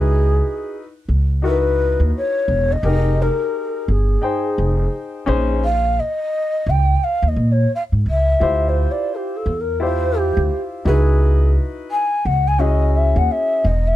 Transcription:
Already playing: upright bass C#2, grand piano D#4 E4 F#4 B4, shakuhachi G#4
1.09 upright bass C#2
1.42 grand piano D#4 E4 F#4 A#4, shakuhachi B4
1.51 grand piano B4
2.00 upright bass D#2
2.17 shakuhachi C#5
2.48 upright bass E1
2.72 shakuhachi D#5
2.83 upright bass F1, grand piano D#4 G4 G#4 A#4
3.21 shakuhachi A#4
3.88 upright bass G1, shakuhachi G#4
4.22 grand piano D#4 G#4 C5 G5
4.58 upright bass F1
5.26 upright bass A#1, grand piano C#4 D#4 G#4 C5
5.64 shakuhachi F5
5.99 shakuhachi D#5
6.66 upright bass C#2, shakuhachi G5
7.03 shakuhachi F5
7.22 upright bass D#2
7.28 shakuhachi D#5
7.36 upright bass A#2
7.51 shakuhachi C#5
7.75 shakuhachi F5
7.92 upright bass G#2
8.06 upright bass C#2, shakuhachi E5
8.40 upright bass D2, grand piano E4 F4 G4 C5
8.68 shakuhachi C5
8.91 shakuhachi D5
9.15 shakuhachi G4
9.36 shakuhachi A4
9.46 upright bass E2
9.60 shakuhachi A#4
9.80 grand piano E4 F4 G4 C5, shakuhachi C5
10.18 shakuhachi G4
10.37 upright bass D2
10.85 upright bass C#2, grand piano D#4 E4 F#4 B4, shakuhachi G#4
11.91 shakuhachi G#5
12.25 upright bass C#2, shakuhachi F#5
12.47 shakuhachi G#5
12.59 grand piano C#4 E4 F#4 G#4, shakuhachi D#5
12.96 shakuhachi E5
13.16 upright bass D#2, shakuhachi F#5
13.31 shakuhachi E5
13.64 upright bass E1, shakuhachi D#5
13.87 shakuhachi E5

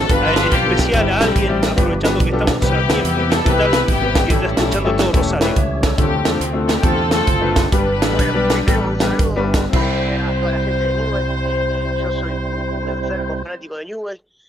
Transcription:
0.09 fingered electric bass G1, grand piano G2 B3 D4 F4 G4 B4, tonewheel organ D3 F3 G3 B3 F4, string section D4 F4 B4, kick, closed hi-hat
0.36 grand piano B3 D4 F4 G4 B4, snare, closed hi-hat
0.52 fingered electric bass B1, string section B3 D4 G4, kick, closed hi-hat
0.64 grand piano B3 D4 F4 G4 A4
0.79 kick, snare, closed hi-hat
0.93 fingered electric bass G1, grand piano G2 G3 C4 E4 G4 C5, tonewheel organ G3 C4 E4, string section C4 E4 G4, kick, closed hi-hat
1.20 fingered electric bass B1, grand piano G3 C4 E4 G4 A4, snare, closed hi-hat
1.36 fingered electric bass A1, kick, closed hi-hat
1.48 grand piano G3 C4 E4 G4 D5
1.63 snare, closed hi-hat
1.76 fingered electric bass G1, grand piano G2 B3 D4 F4 G4 B4, tonewheel organ F3 G3 B3 D4 G4, kick, closed hi-hat
2.04 grand piano B3 D4 F4 G4 B4, snare, closed hi-hat
2.20 fingered electric bass B1, kick, closed hi-hat
2.32 grand piano B3 D4 F4 G4 A4
2.47 kick, snare, closed hi-hat
2.61 fingered electric bass C2, grand piano C3 B3 C4 E4 G4 B4, tonewheel organ C3 E3 G3 B3 G4, string section B3 E4 G4, kick, closed hi-hat
2.88 fingered electric bass D2, grand piano B3 C4 E4 G4 C5, snare, closed hi-hat
3.04 fingered electric bass E2, string section G4, closed hi-hat
3.16 grand piano B3 C4 E4 G4 B4
3.32 string section A4, snare, closed hi-hat
3.44 fingered electric bass C2, grand piano B3 C4 E4 G4 A4, string section E4 G4 B4, kick, closed hi-hat
3.73 grand piano B3 C4 E4 G4 B4, snare, closed hi-hat
3.88 fingered electric bass G#1, string section B3 E4 G4, kick, closed hi-hat
4.01 grand piano B3 C4 E4 G4 B4
4.15 kick, snare, closed hi-hat
4.30 fingered electric bass A1, grand piano A2 A3 C#4 E4 G4 A4, tonewheel organ E3 G3 A3 B3 G4, string section G3 C#4 E4, kick, closed hi-hat
4.35 tonewheel organ C#4
4.57 fingered electric bass B1, grand piano A3 C#4 E4 G4 A4, snare, closed hi-hat
4.72 fingered electric bass G1, closed hi-hat
4.85 grand piano A3 C#4 E4 G4 A4
4.99 snare, closed hi-hat
5.13 fingered electric bass E1, grand piano A3 C#4 E4 G4 A4, kick, closed hi-hat
5.40 grand piano A3 C#4 E4 G4 B4, snare, closed hi-hat
5.56 fingered electric bass C#2, tonewheel organ C#5, grand piano C#5 E5, kick, closed hi-hat
5.83 tonewheel organ A4, grand piano A4 C#5, kick, snare, closed hi-hat
5.98 fingered electric bass D2, tonewheel organ C3 D3 A3 C4 F4, grand piano D3 A3 C4 D4 F4 A4, string section C4 G4, kick, closed hi-hat
6.25 fingered electric bass E2, grand piano A3 C4 D4 F4 A4, snare, closed hi-hat
6.40 fingered electric bass D2, closed hi-hat
6.53 grand piano A3 C4 D4 F4 A4
6.68 string section A4, snare, closed hi-hat
6.76 string section G4
6.82 fingered electric bass E2, grand piano A3 C4 D4 F4 G4, string section C4 F4 A4, kick, closed hi-hat
7.10 grand piano A3 C4 D4 F4 A4, string section C4 F4 A4, snare, closed hi-hat
7.27 fingered electric bass F#1, kick, closed hi-hat
7.41 grand piano A3 C4 D4 F4 B4
7.56 kick, snare, closed hi-hat
7.72 fingered electric bass G1, grand piano G2 G3 B3 D4 G4 B4, tonewheel organ G3 B3 D4, string section D4 G4 B4, kick, closed hi-hat
8.02 fingered electric bass A1, grand piano G3 B3 D4 G4 A4, snare, closed hi-hat
8.19 fingered electric bass B1, kick, closed hi-hat
8.34 grand piano G3 B3 D4 G4 D5
8.50 snare, closed hi-hat
8.67 fingered electric bass A1, grand piano G3 B3 D4 G4 A4, kick, closed hi-hat
9.00 grand piano G3 B3 D4 G4 B4, snare, closed hi-hat
9.19 fingered electric bass G1, kick, closed hi-hat
9.36 grand piano G3 B3 D4 G4 B4
9.54 kick, snare, closed hi-hat
9.70 grand piano C2 C4 E4, fingered electric bass C2, tonewheel organ C4 E4, string section C5, kick, crash
9.74 tonewheel organ G3 C5, grand piano G4 B5

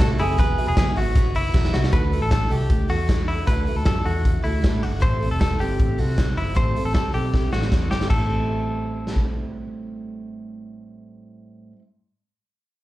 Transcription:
Already playing: fingered electric bass C2, clean electric guitar F#4
0.00 steel-string acoustic guitar A2 G3 A3 C4 E4 A4
0.19 fingered electric bass F#1, steel-string acoustic guitar G3 C4 E4 A4, clean electric guitar E4 G#4, open hi-hat
0.38 fingered electric bass E1, steel-string acoustic guitar E3 F#3 B3 F#4 G#4 E5, clean electric guitar B4, kick, hi-hat pedal, ride
0.58 steel-string acoustic guitar B3 F#4 G#4 E5, open hi-hat
0.67 fingered electric bass E1, clean electric guitar G#4
0.77 fingered electric bass F#1, steel-string acoustic guitar E3 F#3 B3 F#4 G#4 E5, clean electric guitar G#4, kick, snare, hi-hat pedal, ride
0.95 fingered electric bass G#1, steel-string acoustic guitar B3 F#4 G#4 E5, clean electric guitar F#4, open hi-hat
1.15 steel-string acoustic guitar B3 F#4 G#4 E5, kick, hi-hat pedal, ride
1.34 fingered electric bass F#1, clean electric guitar E4, open hi-hat
1.54 fingered electric bass E1, steel-string acoustic guitar E3 F#3 B3 F#4 G#4 E5, kick, snare
1.65 snare
1.73 fingered electric bass C2, steel-string acoustic guitar B3 F#4 G#4 E5, clean electric guitar F#4, snare
1.84 snare
1.92 fingered electric bass D2, steel-string acoustic guitar D3 D4 E4 F#4 A4, clean electric guitar B4, kick, closed hi-hat
2.12 steel-string acoustic guitar E4 F#4 A4, open hi-hat
2.21 fingered electric bass A1, clean electric guitar A4
2.30 steel-string acoustic guitar D4 E4 F#4 A4, clean electric guitar A4, kick, snare, closed hi-hat
2.49 fingered electric bass C2, steel-string acoustic guitar E4 F#4 A4, clean electric guitar G4, open hi-hat
2.70 fingered electric bass D2, kick, closed hi-hat
2.88 fingered electric bass E2, steel-string acoustic guitar E4 F#4 A4, clean electric guitar F#4, open hi-hat
3.08 steel-string acoustic guitar D4 E4 F#4 A4, kick, snare, closed hi-hat
3.28 clean electric guitar E4, open hi-hat
3.47 fingered electric bass D2, steel-string acoustic guitar D3 D4 E4 F#4 A4, clean electric guitar B4, kick, closed hi-hat
3.66 steel-string acoustic guitar E4 F#4 A4, open hi-hat
3.76 fingered electric bass D2, clean electric guitar A4
3.85 fingered electric bass F#2, steel-string acoustic guitar D4 E4 F#4 A4, clean electric guitar A4, kick, snare, closed hi-hat
4.04 fingered electric bass E2, steel-string acoustic guitar E4 F#4 A4, clean electric guitar F#4, open hi-hat
4.25 kick, closed hi-hat
4.42 fingered electric bass D2, clean electric guitar E4, steel-string acoustic guitar E4 F#4 A4, open hi-hat
4.61 fingered electric bass A2, steel-string acoustic guitar D4 E4 F#4 A4, kick, snare, closed hi-hat
4.83 fingered electric bass G1, clean electric guitar F#4, open hi-hat
5.00 fingered electric bass A1, steel-string acoustic guitar A2 G3 A3 C4 E4 A4, clean electric guitar C5, kick, closed hi-hat
5.19 steel-string acoustic guitar G3 C4 E4 A4, open hi-hat
5.31 fingered electric bass E1, clean electric guitar A4
5.39 steel-string acoustic guitar G3 C4 E4 A4, clean electric guitar A4, kick, snare, closed hi-hat
5.59 fingered electric bass G1, steel-string acoustic guitar G3 C4 E4 A4, clean electric guitar G4, open hi-hat
5.80 fingered electric bass A1, kick, closed hi-hat
5.98 fingered electric bass C2, steel-string acoustic guitar G3 C4 E4 A4, clean electric guitar F#4, open hi-hat
6.17 steel-string acoustic guitar G3 C4 E4 A4, kick, snare, closed hi-hat
6.37 fingered electric bass G1, clean electric guitar E4, open hi-hat
6.54 fingered electric bass A1, steel-string acoustic guitar A2 G3 A3 C4 E4 A4, clean electric guitar C5, kick, closed hi-hat
6.74 steel-string acoustic guitar G3 C4 E4 A4, open hi-hat
6.85 fingered electric bass A1, clean electric guitar A4
6.93 fingered electric bass C2, steel-string acoustic guitar G3 C4 E4 A4, clean electric guitar A4, kick, snare, closed hi-hat
7.12 fingered electric bass B1, steel-string acoustic guitar G3 C4 E4 A4, clean electric guitar G4, open hi-hat
7.34 kick, snare
7.51 fingered electric bass A1, steel-string acoustic guitar G3 C4 E4 A4, clean electric guitar F#4, snare
7.62 snare
7.70 fingered electric bass E2, steel-string acoustic guitar G3 C4 E4 A4, kick, snare
7.91 fingered electric bass G1, clean electric guitar G4, snare
8.01 steel-string acoustic guitar A2, snare
8.08 fingered electric bass A1, steel-string acoustic guitar G3 A3, clean electric guitar A4, kick, crash
8.13 steel-string acoustic guitar C4 E4
8.19 steel-string acoustic guitar A4
9.07 snare
9.16 kick

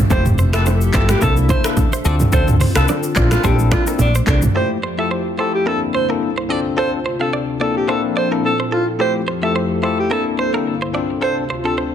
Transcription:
0.10 fretless electric bass F1, analog synth pad F3 G4 A4 E5, tine electric piano A3 E4 F4 G4, clean electric guitar A4, alto saxophone C5, kick, low conga, shaker
0.26 mid tom, shaker
0.38 clean electric guitar C5, shaker
0.53 tine electric piano A3 E4 F4 G4, alto saxophone A4, clean electric guitar E5, finger snap, cross-stick, shaker
0.66 clean electric guitar C5, high bongo, shaker
0.81 shaker
0.94 fretless electric bass G1, tine electric piano A3 E4 F4 G4, alto saxophone A4, clean electric guitar C5, kick, clap, shaker
1.09 alto saxophone G4, finger snap, cross-stick, low bongo, shaker
1.21 fretless electric bass C2, analog synth pad C3 A#3 D4, tine electric piano A#3 D4 E4 A4, alto saxophone A4, clean electric guitar A#4, kick, low conga, shaker
1.37 low bongo, shaker
1.49 clean electric guitar C5, alto saxophone C5, kick, low bongo, shaker
1.64 tine electric piano A#3 D4 E4 A4, clean electric guitar A#4, finger snap, cross-stick, shaker
1.77 kick, high bongo, low conga, shaker
1.93 clean electric guitar C5, shaker
2.05 fretless electric bass D2, analog synth pad D3 C4 F4, tine electric piano C4 D4 F4 A4, clean electric guitar D5, shaker
2.20 mid tom, low bongo, shaker
2.32 fretless electric bass D2, tine electric piano C4 D4 F4 A4, clean electric guitar A4, alto saxophone C5, kick, low conga, shaker
2.48 mid tom, shaker
2.60 clean electric guitar C5, mid tom, open hi-hat, shaker
2.75 fretless electric bass C2, tine electric piano C4 D4 F4 A4, alto saxophone A4, clean electric guitar F5, finger snap, cross-stick, shaker
2.88 clean electric guitar D5, high bongo, shaker
3.03 shaker
3.16 fretless electric bass A#1, analog synth pad A3 A#3 D4, tine electric piano C4 D4 E4 A4, alto saxophone F4, clean electric guitar D5, kick, clap, shaker
3.31 alto saxophone F4, finger snap, cross-stick, low bongo, shaker
3.44 fretless electric bass A#1, tine electric piano C4 D4 E4 A4, alto saxophone G4, clean electric guitar C5, kick, low conga, shaker
3.59 low bongo, shaker
3.71 alto saxophone F4, clean electric guitar D5, finger snap, kick, cross-stick, low bongo, shaker
3.87 tine electric piano C4 D4 E4 A4, clean electric guitar A#4, shaker
3.99 fretless electric bass A#1, alto saxophone D4, high bongo, low conga, shaker
4.15 clean electric guitar C5, shaker
4.27 fretless electric bass C2, alto saxophone D4, clean electric guitar A4, kick, clap, shaker
4.42 mid tom, low bongo, shaker
4.55 analog synth pad F2 F3 A3 G4, tine electric piano A3 E4 F4 G4, clean electric guitar A4, alto saxophone C5
4.83 clean electric guitar C5
4.98 tine electric piano A3 E4 F4 G4, alto saxophone A4, clean electric guitar E5
5.11 clean electric guitar C5
5.38 tine electric piano A3 E4 F4 G4, alto saxophone A4, clean electric guitar C5
5.55 alto saxophone G4
5.66 analog synth pad C2 G2 D3 A#3 E4 A4, tine electric piano A#3 C4 D4 E4 A4, alto saxophone A4, clean electric guitar A#4
5.95 clean electric guitar C5, alto saxophone C5
6.09 tine electric piano A#3 C4 D4 E4 A4, clean electric guitar A#4
6.38 clean electric guitar C5
6.49 analog synth pad D2 C3 F4, tine electric piano C4 D4 F4 A4, clean electric guitar D5
6.77 tine electric piano C4 D4 F4 A4, clean electric guitar A4, alto saxophone C5
7.06 clean electric guitar C5
7.20 tine electric piano C4 D4 F4 A4, alto saxophone A4, clean electric guitar F5
7.33 clean electric guitar D5
7.60 analog synth pad A#2 F3 C4 D4 E4 A4, tine electric piano A#3 C4 D4 E4 A4, alto saxophone A4, clean electric guitar D5
7.77 alto saxophone G4
7.88 tine electric piano A#3 C4 D4 E4 A4, alto saxophone A4, clean electric guitar C5
8.17 alto saxophone C5, clean electric guitar D5
8.31 tine electric piano A#3 C4 D4 E4 A4, clean electric guitar A#4
8.45 alto saxophone A4
8.60 clean electric guitar C5
8.72 alto saxophone F4, clean electric guitar A4
8.99 analog synth pad F2 F3 G4 A4, tine electric piano A3 E4 F4 G4, clean electric guitar A4, alto saxophone C5
9.28 clean electric guitar C5
9.42 tine electric piano A3 E4 F4 G4, alto saxophone A4, clean electric guitar E5
9.56 clean electric guitar C5
9.82 tine electric piano A3 E4 F4 G4, alto saxophone A4, clean electric guitar C5
9.99 alto saxophone G4
10.10 analog synth pad C2 G2 D3 A#3 E4, tine electric piano A#3 C4 D4 E4 A4, alto saxophone A4, clean electric guitar A#4
10.39 clean electric guitar C5, alto saxophone C5
10.53 tine electric piano A#3 C4 D4 E4 A4, clean electric guitar A#4
10.82 clean electric guitar C5
10.94 analog synth pad D2 C3 F4, tine electric piano C4 D4 F4 A4, clean electric guitar D5
11.21 tine electric piano C4 D4 F4 A4, clean electric guitar A4, alto saxophone C5
11.50 clean electric guitar C5
11.64 tine electric piano C4 D4 F4 A4, clean electric guitar A4, alto saxophone A4
11.78 clean electric guitar C5

